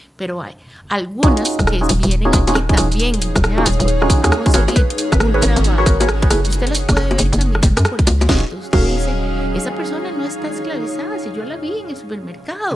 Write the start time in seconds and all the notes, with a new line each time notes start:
1.23 C#4 D#4 F4 F#4 G#4, kick, closed hi-hat, shaker
1.35 G#4, closed hi-hat
1.45 open hi-hat, shaker
1.59 D#1 C#5, kick, cross-stick, shaker
1.67 cross-stick, shaker
1.81 C#4 D#4 F4 F#4 G#4
1.89 D#1, open hi-hat, shaker
2.03 D#1, closed hi-hat, shaker
2.11 closed hi-hat, shaker
2.25 C#4 D#4 F4 F#4 G#4
2.33 D#1 D#4 F4 G#4, kick, cross-stick, open hi-hat, shaker
2.47 C#4 D#4 F4 F#4 G#4 F5, closed hi-hat, high bongo, shaker
2.55 cross-stick, shaker
2.69 C#4 D#4 F4 F#4 G#4, kick, closed hi-hat
2.77 D#1 C#4 D#4 F4 F#4 G#4, cross-stick, open hi-hat, shaker
2.92 closed hi-hat, shaker
3.00 closed hi-hat, shaker
3.14 closed hi-hat
3.22 open hi-hat, shaker
3.36 D#1, kick, cross-stick, shaker
3.44 cross-stick, shaker
3.57 C#4 D#4 F4 F#4 G#4, high bongo
3.66 D#1, open hi-hat, shaker
3.80 D#1, closed hi-hat, shaker
3.88 closed hi-hat, shaker
4.02 C#4 D#4 F4 F#4 G#4, cross-stick
4.10 C#4 D#4 F4 F#4 G#4, kick, open hi-hat, shaker
4.24 D#2 C#4 D#4 F4 F#4 G#4, cross-stick, closed hi-hat, shaker
4.32 cross-stick, shaker
4.46 C#4 D#4 F4 F#4 G#4, kick, closed hi-hat
4.54 G#1 F#4 G#4 A#4 B4 C#5, open hi-hat, high bongo, shaker
4.68 closed hi-hat, high bongo, shaker
4.76 B3 C#4 F#4 A#4 B4, kick, closed hi-hat, shaker
4.87 F#5, closed hi-hat
4.98 open hi-hat, shaker
5.12 G#1 B4, kick, cross-stick, shaker
5.20 cross-stick, shaker
5.34 F#4 G#4 A#4 B4 C#5
5.42 G#1, open hi-hat, shaker
5.56 G#1, closed hi-hat, shaker
5.64 closed hi-hat, shaker
5.78 F#4 G#4 A#4 B4 C#5
5.86 G#1 F#4 G#4 A#4 B4 C#5, kick, cross-stick, open hi-hat, shaker
6.00 F#4 G#4 A#4 B4 C#5, closed hi-hat, high bongo, shaker
6.09 cross-stick, shaker
6.22 F#4 G#4 A#4 B4 C#5, kick, closed hi-hat
6.30 F#1 A3 E4 F#4 G#4 A4 B4, cross-stick, open hi-hat, shaker
6.45 closed hi-hat, shaker
6.53 closed hi-hat, shaker
6.67 closed hi-hat
6.75 open hi-hat, shaker
6.89 F#1, kick, cross-stick, shaker
6.97 cross-stick, shaker
7.11 closed hi-hat, high bongo
7.18 F#1, open hi-hat, shaker
7.33 F#1, closed hi-hat, shaker
7.41 closed hi-hat, shaker
7.55 cross-stick
7.63 F#1, kick, open hi-hat, shaker
7.77 F#2, cross-stick, closed hi-hat, shaker
7.85 cross-stick, shaker
7.99 kick, closed hi-hat
8.07 C#2, open hi-hat, high bongo, shaker
8.21 closed hi-hat, high bongo, shaker
8.28 D#1 F#3 C#4 D#4 F4 F#4 G#4 F5, kick, snare
8.37 G#4
8.44 C#5
8.49 F5
8.73 D#1 C#4 D#4 F#4 G#4 F5, kick, crash